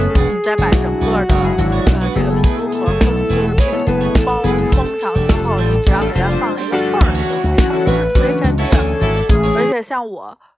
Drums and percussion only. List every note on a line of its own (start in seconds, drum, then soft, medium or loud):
0.01 closed hi-hat medium
0.15 kick loud
0.15 closed hi-hat loud
0.29 closed hi-hat medium
0.44 closed hi-hat medium
0.58 closed hi-hat medium
0.72 kick loud
0.72 snare loud
0.87 closed hi-hat soft
1.01 closed hi-hat medium
1.15 closed hi-hat soft
1.29 kick loud
1.29 closed hi-hat medium
1.44 closed hi-hat medium
1.58 closed hi-hat medium
1.72 closed hi-hat medium
1.87 kick loud
1.87 snare loud
2.01 closed hi-hat medium
2.16 closed hi-hat medium
2.30 closed hi-hat medium
2.44 kick loud
2.44 closed hi-hat loud
2.58 closed hi-hat medium
2.72 closed hi-hat medium
2.86 closed hi-hat medium
3.01 kick loud
3.01 snare loud
3.16 closed hi-hat soft
3.30 closed hi-hat medium
3.44 closed hi-hat soft
3.58 kick loud
3.58 closed hi-hat medium
3.72 closed hi-hat medium
3.87 closed hi-hat medium
4.01 closed hi-hat medium
4.15 kick loud
4.15 snare loud
4.29 closed hi-hat medium
4.44 closed hi-hat medium
4.58 closed hi-hat medium
4.72 kick loud
4.72 closed hi-hat loud
4.86 closed hi-hat medium
5.01 closed hi-hat medium
5.15 closed hi-hat medium
5.29 kick loud
5.29 snare loud
5.44 closed hi-hat soft
5.58 closed hi-hat medium
5.72 closed hi-hat soft
5.87 kick loud
5.87 closed hi-hat medium
6.01 closed hi-hat medium
6.16 closed hi-hat loud
6.30 closed hi-hat medium
7.01 kick loud
7.01 crash loud
7.15 closed hi-hat medium
7.29 closed hi-hat medium
7.44 closed hi-hat medium
7.58 kick loud
7.58 snare medium
7.73 closed hi-hat soft
7.87 closed hi-hat medium
8.01 closed hi-hat soft
8.15 kick loud
8.15 closed hi-hat medium
8.29 closed hi-hat medium
8.44 closed hi-hat loud
8.58 closed hi-hat medium
8.72 kick loud
8.72 snare loud
8.87 closed hi-hat medium
9.01 closed hi-hat medium
9.15 closed hi-hat medium
9.29 kick loud
9.29 closed hi-hat loud
9.43 closed hi-hat medium
9.58 closed hi-hat medium